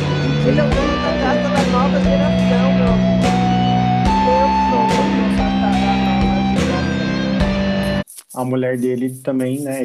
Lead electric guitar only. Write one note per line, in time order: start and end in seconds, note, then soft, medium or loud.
0.00 0.75 B4 loud
0.73 1.65 D5 loud
1.65 2.06 C5 loud
2.06 3.27 E5 loud
3.24 4.07 F#5 loud
4.07 5.35 A5 loud
5.40 5.73 G5 loud
5.74 6.53 G5 loud
6.57 7.43 C5 medium
7.41 8.03 D5 medium